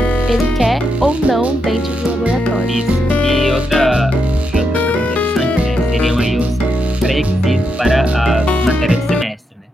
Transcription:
Already playing: F1 B3
0.00 G#3 B3 D#4 F4
0.19 high bongo, high conga
0.39 G#3 B3 D#4 F4, high bongo, high conga, short guiro
0.60 A#1, high bongo, short guiro
0.81 G#3 C4 D4 F4, high bongo, high conga, long guiro, claves
1.01 D2, high conga
1.22 D#2 G#3 C4 D4 F4, high bongo, low bongo, high conga, short guiro
1.43 high bongo, short guiro
1.64 F#3 A#3 C#4 F4, high bongo, high conga, long guiro, claves
1.84 high bongo, high conga
2.04 F#3 A#3 C#4 F4, high bongo, high conga, short guiro
2.25 A#1 A#3, high bongo, high conga, low conga, short guiro, claves
2.46 F#3 A#3 C#4 F4, high bongo, high conga, long guiro
2.68 high conga
2.87 F1 F#3 A#3 C4 C#4 F4, high bongo, low bongo, high conga, short guiro, claves
3.09 D4, high bongo, high conga, short guiro
3.29 G3 A3 C4 D#4, high bongo, high conga, long guiro, claves
3.50 high bongo, high conga
3.71 G3 A3 C4 D#4, high bongo, high conga, short guiro
3.92 C2, high bongo, short guiro
4.12 G3 A3 C4 D#4, high bongo, high conga, long guiro, claves
4.33 D2, high conga
4.53 E2 G3 A3 C4 D#4, high bongo, low bongo, high conga, short guiro
4.74 A#4, high bongo, short guiro
4.94 F#3 G#3 B3 D#4 B4, high bongo, high conga, long guiro, claves
5.15 G#4, high bongo, high conga
5.36 F#3 G#3 B3 D#4 E4, high bongo, high conga, short guiro
5.56 B1 B3, high bongo, high conga, low conga, short guiro, claves
5.77 F#3 G#3 A#3 B3 D#4, high bongo, high conga, low conga, long guiro
5.98 D#3, high conga
6.18 B1 F#3 G#3 B3 D#4, high bongo, low bongo, high conga, short guiro, claves
6.39 high bongo, high conga, short guiro
6.60 F#3 A3 C#4 D#4, high bongo, high conga, long guiro, claves
6.81 high bongo, high conga
7.01 F#3 A3 C#4 D#4, high bongo, high conga, short guiro
7.22 F#2, high bongo, short guiro
7.43 F#3 A3 C#4 D#4, high bongo, high conga, long guiro, claves
7.64 D#2, high conga
7.84 C#2 F#3 A3 C#4 D#4, high bongo, low bongo, high conga, short guiro
8.06 high bongo, high conga, short guiro
8.26 F3 G#3 C4 D#4, high bongo, high conga, long guiro, claves
8.47 F#4, high bongo, high conga
8.67 F3 G#3 C4 D#4, high bongo, high conga, short guiro
8.88 A#1 C#4, high bongo, high conga, low conga, short guiro, claves
9.08 F#3 G#3 D4 F4, high bongo, high conga, low conga, long guiro

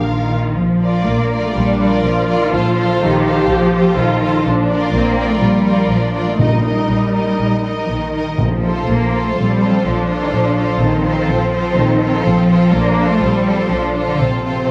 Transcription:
Already playing: A#1 A#2 F3 D4 F4 A#4 F5
0.08 D#3 F4
0.57 A#1 A#2 F3
0.74 D4
0.82 F4 A#4 D5
0.91 A#3
1.07 A#1 A#3 D4
1.23 A#3
1.32 F4 A#4 D5
1.39 F3 A3
1.55 A#1 G3 A#3 D4
1.72 D4
1.79 F4 A#4 D5
1.89 A#3
2.04 A#1 F3 D4 F4
2.21 A#3
2.28 F4 A#4 D5
2.37 D#3 F3
2.52 A#1 A#2 F3 F4 A4 C5
2.69 C4
2.76 F4 A4 C5
2.85 A#3
3.01 A#1 D#3 C4 G4
3.17 A#3
3.23 F4 A4 C5
3.34 F3
3.50 A#1 A#2 F3
3.66 C4
3.73 F4 A4 C5
3.81 A#3
3.97 A#1 D#3 C4 F4
4.13 A#3
4.21 F4 A4 C5
4.30 F3
4.46 A#1 A#2 F3 D4
4.62 D4
4.70 F4 A#4 D5
4.77 F3
4.94 A#1 A#3 C4 D4
5.10 F3
5.17 F4 A#4 D5
5.25 A#3
5.30 A3
5.41 A#1 F3 G3 A#3
5.57 D4
5.65 F4 A#4 D5
5.73 F3
5.89 A#1 F3 D4
6.06 F3
6.15 F4 A#4 D5
6.22 A#3
6.28 A3
6.38 A#1 A#2 G3 D#4 A#4
6.43 D#5
6.55 D#4
6.65 D#4 A#4 D#5
6.72 G3
6.89 A#1 D#4
7.06 G3
7.14 D#4 A#4 D#5
7.22 A#3
7.40 A#1 G3
7.56 D#4
7.64 D#4 A#4 D#5
7.73 G3
7.89 A#1 D#3 D#4
8.05 G3
8.14 D#4 A#4 D#5
8.22 A#3
8.38 A#1 A#2 F3
8.55 F4
8.62 F4 A4 C5
8.70 F3
8.87 A#1 A#3 F4
9.03 F3
9.10 F4 A4 C5
9.19 C4
9.25 A3
9.36 A#1 A#2 G3 C4
9.52 F4
9.60 F4 A4 C5
9.69 F3
9.85 A#1 F3 D4 F4
10.01 F3
10.09 F4 A4 C5
10.17 C4
10.22 D#3
10.33 A#1 A#2 F3
10.50 F4
10.57 F4 A4 C5
10.66 F3
10.81 A#1 D#3 C4 F4
10.97 F3
11.05 F4 A4 C5
11.14 C4
11.29 A#1 A#2 F3
11.46 F4
11.52 F4 A4 C5
11.62 F3
11.77 A#1 D#3 F4
11.95 F3
12.02 F4 A4 C5
12.11 C4
12.25 A#1 A#2 F3
12.42 F4
12.49 F4 A4 C5
12.58 F3
12.74 A#1 A#3 D4 F4
12.90 F3
12.99 F4 A4 C5
13.06 C4
13.11 A3
13.21 A#1 A#2 G3 C4
13.38 F4
13.48 F4 A4 C5
13.55 F3
13.71 A#1 F3 D4 F4
13.87 F3
13.96 F4 A4 C5
14.03 C4
14.08 D3
14.19 A#1 A#2 C3 C4
14.37 F4
14.46 F4 A4 C5
14.53 F3

